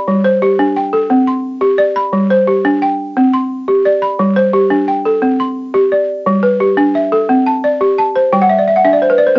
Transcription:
0.00 0.25 D5 medium
0.00 0.25 B5 medium
0.08 0.42 G3 medium
0.24 0.76 C5 medium
0.42 0.94 G4 medium
0.59 0.93 D4 medium
0.76 1.28 G5 medium
0.93 1.27 A4 medium
1.10 1.45 C4 medium
1.27 1.79 C6 medium
1.61 1.96 G4 medium
1.78 2.30 D5 medium
1.96 2.30 B5 medium
2.13 2.47 G3 medium
2.31 2.82 C5 medium
2.48 2.99 G4 medium
2.65 2.99 D4 medium
2.82 3.33 G5 medium
3.17 3.51 C4 medium
3.34 3.85 C6 medium
3.68 4.02 G4 medium
3.85 4.37 D5 medium
4.02 4.36 B5 medium
4.19 4.54 G3 medium
4.36 4.88 C5 medium
4.53 5.05 G4 medium
4.70 5.05 D4 medium
4.88 5.40 G5 medium
5.05 5.40 A4 medium
5.22 5.57 C4 medium
5.40 5.91 C6 medium
5.74 6.08 G4 medium
5.92 6.43 D5 medium
6.26 6.60 G3 medium
6.43 6.94 B4 medium
6.60 7.12 G4 medium
6.77 7.12 D4 medium
6.95 7.46 E5 medium
7.12 7.46 A4 medium
7.29 7.63 C4 medium
7.46 7.97 A5 medium
7.64 8.15 D5 medium
7.81 8.15 G4 medium
7.98 8.50 A5 medium
8.16 8.50 C5 medium
8.32 8.67 G3 medium
8.32 8.48 G5 medium
8.42 8.57 F#5 medium
8.49 8.65 E5 medium
8.59 8.74 D5 medium
8.68 8.83 E5 medium
8.76 8.92 F#5 medium
8.85 9.19 D4 medium
8.85 9.00 E5 medium
8.93 9.09 D5 medium
9.02 9.18 C5 medium
9.10 9.26 B4 medium
9.18 9.34 D5 medium
9.27 9.38 C5 medium

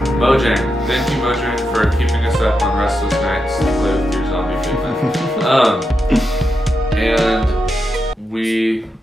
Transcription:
0.00 1.80 A#1 loud
0.00 3.56 A#2 medium
0.00 3.58 C3 medium
0.00 3.57 G#3 medium
0.00 3.59 D4 medium
0.00 3.58 A#4 medium
0.00 3.60 A#4 medium
0.00 3.58 F5 medium
0.00 3.58 G#5 medium
0.00 3.58 A#5 medium
0.05 closed hi-hat medium
0.56 closed hi-hat medium
1.07 snare loud
1.07 closed hi-hat medium
1.34 cross-stick medium
1.58 closed hi-hat medium
1.75 closed hi-hat soft
1.84 2.33 D2 loud
1.84 kick loud
1.92 closed hi-hat soft
2.09 closed hi-hat medium
2.34 3.58 A#1 medium
2.34 2.60 C5 medium
2.34 kick loud
2.60 2.85 A#4 medium
2.60 2.84 G#5 medium
2.60 closed hi-hat medium
2.85 3.58 G#4 medium
2.85 3.10 F5 medium
3.11 4.09 C#5 medium
3.11 snare loud
3.11 closed hi-hat medium
3.58 4.85 F#1 loud
3.58 7.63 D#3 medium
3.58 7.64 A#3 medium
3.58 8.13 A#4 medium
3.58 8.13 D#5 medium
3.58 8.13 F#5 medium
3.58 5.63 C#6 medium
3.58 kick loud
3.58 open hi-hat medium
3.63 7.65 C#4 medium
3.63 7.66 F#4 medium
3.67 7.67 D#5 medium
4.12 closed hi-hat medium
4.64 closed hi-hat medium
5.14 snare loud
5.14 closed hi-hat medium
5.41 cross-stick medium
5.65 8.13 D#6 medium
5.65 closed hi-hat medium
5.82 closed hi-hat soft
5.90 6.39 D#1 loud
5.90 kick loud
5.99 closed hi-hat soft
6.16 closed hi-hat medium
6.41 7.39 D#1 medium
6.41 kick loud
6.66 kick loud
6.66 closed hi-hat medium
6.92 7.16 D#4 medium
6.92 kick loud
7.17 7.69 F#4 medium
7.17 snare loud
7.17 closed hi-hat medium
7.43 8.13 C#1 loud
7.43 kick medium
7.68 7.94 G#4 medium
7.68 open hi-hat medium
7.94 8.13 A#4 medium

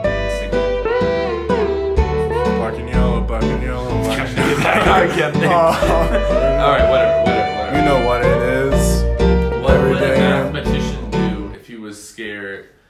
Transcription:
0.04 0.81 G1 medium
0.04 0.27 G3 soft
0.04 0.27 B3 medium
0.04 0.27 E4 medium
0.04 0.27 G4 medium
0.04 0.49 B4 medium
0.04 0.54 D5 loud
0.52 0.64 G3 medium
0.52 0.65 B3 medium
0.52 0.65 E4 medium
0.52 0.83 G4 medium
0.52 0.65 G4 medium
0.52 0.84 B4 medium
0.85 1.29 G4 medium
0.85 1.34 B4 medium
1.01 1.78 D2 medium
1.01 1.23 G3 medium
1.01 1.23 B3 medium
1.01 1.24 E4 medium
1.01 1.24 G4 medium
1.29 1.45 F4 medium
1.34 1.51 A4 medium
1.49 1.61 G3 medium
1.49 1.61 B3 medium
1.49 1.61 E4 medium
1.49 1.94 E4 medium
1.49 1.94 G4 medium
1.49 1.61 G4 medium
1.96 2.74 D2 medium
1.96 2.19 D3 medium
1.96 2.20 F#3 medium
1.96 2.20 A3 medium
1.96 2.20 D4 medium
1.96 2.20 F#4 medium
1.96 2.27 F#4 medium
1.96 2.27 A4 medium
1.96 2.20 B4 medium
2.30 2.74 F#4 medium
2.30 2.75 B4 medium
2.45 2.57 D3 medium
2.45 2.57 F#3 medium
2.45 2.57 A3 medium
2.45 2.57 D4 medium
2.45 2.57 F#4 medium
2.45 2.57 B4 medium
2.93 3.70 A1 medium
2.93 3.15 D3 medium
2.93 3.16 F#3 medium
2.93 3.16 A3 medium
2.93 3.16 D4 medium
2.93 3.16 F#4 medium
2.93 3.16 B4 medium
3.41 3.53 D3 medium
3.41 3.53 F#3 medium
3.41 3.53 A3 medium
3.41 3.53 D4 medium
3.41 3.54 F#4 medium
3.41 3.54 B4 medium
3.89 4.66 A1 medium
3.89 4.12 E3 medium
3.89 4.12 G3 medium
3.89 4.12 C4 medium
3.89 4.12 E4 medium
3.89 4.12 A4 medium
4.36 4.49 E3 medium
4.36 4.49 G3 medium
4.36 4.49 C4 medium
4.36 4.50 E4 medium
4.36 4.50 A4 medium
4.85 5.63 D2 medium
4.85 5.08 D3 medium
4.85 5.08 F#3 medium
4.85 5.08 A3 medium
4.85 5.08 D4 medium
4.85 5.08 F#4 medium
4.85 5.09 B4 medium
5.34 5.46 D3 medium
5.34 5.46 F#3 medium
5.34 5.46 A3 medium
5.34 5.46 D4 medium
5.34 5.46 F#4 medium
5.34 5.46 B4 medium
5.82 6.59 G1 medium
5.82 6.05 G3 medium
5.82 6.05 B3 medium
5.82 6.05 E4 medium
5.82 6.05 G4 medium
5.82 6.13 B4 medium
5.82 6.13 D5 loud
6.15 6.30 B4 medium
6.15 6.31 D5 loud
6.30 6.42 G3 medium
6.30 6.42 B3 medium
6.30 6.42 E4 medium
6.30 6.43 G4 medium
6.30 6.75 B4 medium
6.30 6.78 E5 medium
6.78 7.56 D2 medium
6.78 7.01 G3 medium
6.78 7.01 B3 medium
6.78 7.01 E4 medium
6.78 7.01 G4 medium
6.78 7.24 B4 medium
6.78 7.24 E5 loud
7.26 7.38 G3 medium
7.26 7.38 B3 medium
7.26 7.39 E4 medium
7.26 7.39 G4 medium
7.26 7.72 D5 medium
7.26 7.75 F#5 loud
7.74 8.13 G1 medium
7.74 7.97 D3 medium
7.74 7.97 F3 medium
7.74 7.98 A#3 medium
7.74 7.98 D4 medium
7.74 7.98 G4 medium
7.74 8.21 D5 medium
7.74 8.25 F5 loud
8.23 8.64 A1 medium
8.23 8.35 D3 medium
8.23 8.35 F3 medium
8.23 8.35 A#3 medium
8.23 8.35 D4 medium
8.23 8.35 G4 medium
8.23 8.69 A#4 medium
8.23 8.71 D5 medium
8.71 9.12 A#1 medium
8.71 8.94 D3 soft
8.71 8.94 F3 medium
8.71 8.94 A#3 medium
8.71 8.94 D4 medium
8.71 8.94 G4 medium
8.71 9.17 A#4 medium
8.71 9.21 D5 loud
9.19 9.61 C2 medium
9.19 9.31 D3 medium
9.19 9.32 F3 medium
9.19 9.32 A#3 medium
9.19 9.32 D4 medium
9.19 9.50 G4 medium
9.19 9.32 G4 medium
9.19 9.50 A#4 medium
9.52 9.59 G4 medium
9.52 9.57 A#4 medium
9.67 10.45 D2 medium
9.67 9.90 D3 medium
9.67 9.90 F#3 medium
9.67 9.91 A3 medium
9.67 9.91 D4 medium
9.67 9.98 F#4 medium
9.67 9.91 F#4 medium
9.67 9.91 B4 medium
9.67 9.98 B4 loud
10.00 10.45 B4 medium
10.00 10.45 D5 medium
10.15 10.28 D3 medium
10.15 10.28 F#3 medium
10.15 10.28 A3 medium
10.15 10.28 D4 medium
10.15 10.28 F#4 medium
10.15 10.28 B4 medium
10.64 11.42 A1 medium
10.64 10.87 D3 medium
10.64 10.88 F#3 medium
10.64 10.88 A3 medium
10.64 10.88 D4 medium
10.64 10.88 F#4 medium
10.64 10.88 B4 medium
11.12 11.24 D3 medium
11.12 11.25 F#3 medium
11.12 11.25 A3 medium
11.12 11.25 D4 medium
11.12 11.25 F#4 medium
11.12 11.25 B4 medium

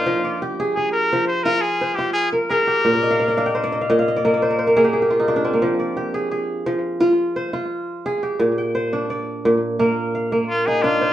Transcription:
0.00 0.11 A#2 medium
0.00 1.13 A#3 medium
0.00 1.39 D4 medium
0.00 0.30 D#4 medium
0.00 0.41 F4 medium
0.00 1.08 C5 medium
0.06 1.11 F3 medium
0.24 1.35 D5 medium
0.42 1.83 G4 medium
0.60 0.77 G#4 medium
0.75 0.91 G#4 medium
0.75 2.14 G#4 medium
0.92 1.25 A#4 medium
1.13 2.89 F3 medium
1.27 1.45 C5 medium
1.43 1.98 F4 medium
1.43 1.63 A#4 medium
1.61 1.97 G#4 medium
1.81 3.00 C5 medium
1.95 3.50 F4 medium
1.95 2.12 G4 medium
2.13 2.29 G#4 medium
2.33 3.60 A#4 medium
2.50 3.52 G#4 medium
2.50 3.85 A#4 medium
2.67 4.08 G4 medium
2.85 3.88 A#2 medium
2.93 3.19 D5 medium
3.02 3.26 D#5 medium
3.10 3.37 F5 medium
3.20 3.63 D5 medium
3.28 3.70 D#5 medium
3.37 3.78 D4 medium
3.37 3.81 F5 medium
3.46 4.39 G5 medium
3.55 4.42 C5 medium
3.64 3.96 D5 medium
3.72 3.90 D#5 medium
3.81 3.98 F5 medium
3.90 5.68 A#2 medium
3.90 4.08 D#5 medium
3.99 4.99 F5 medium
4.08 4.24 D#5 medium
4.16 4.33 D5 medium
4.25 4.76 A#3 medium
4.25 5.34 D#5 medium
4.34 5.26 D5 medium
4.42 4.58 C5 medium
4.50 4.67 A#4 medium
4.59 5.77 C5 medium
4.67 5.94 A#4 medium
4.76 5.53 A#3 medium
4.76 4.93 G#4 medium
4.84 5.02 G4 medium
4.93 6.03 G#4 medium
5.02 5.96 G4 medium
5.10 5.28 F4 medium
5.20 5.42 D#4 medium
5.28 5.36 D4 medium
5.28 6.79 F4 medium
5.36 7.04 D4 medium
5.45 7.25 C4 medium
5.53 7.46 A#3 medium
5.62 6.65 F3 medium
5.80 6.90 D5 medium
5.97 7.38 G4 medium
6.14 6.31 G#4 medium
6.31 7.68 G#4 medium
6.66 8.46 F3 medium
7.01 7.53 F4 medium
7.36 8.55 C5 medium
7.53 9.05 F4 medium
8.06 8.64 G#4 medium
8.23 9.64 G4 medium
8.39 9.44 A#2 medium
8.58 9.51 G5 medium
8.75 9.93 C5 medium
8.93 10.61 D4 medium
9.10 10.21 D5 medium
9.45 11.13 A#2 medium
9.79 10.32 A#3 medium
9.79 11.07 A#4 medium
10.15 11.13 F5 medium
10.32 11.13 A#3 medium
10.49 10.68 F4 medium
10.66 11.13 D#4 medium
10.66 10.84 G#4 medium
10.82 11.13 D4 medium
10.82 11.13 F4 loud
11.01 11.13 C5 medium

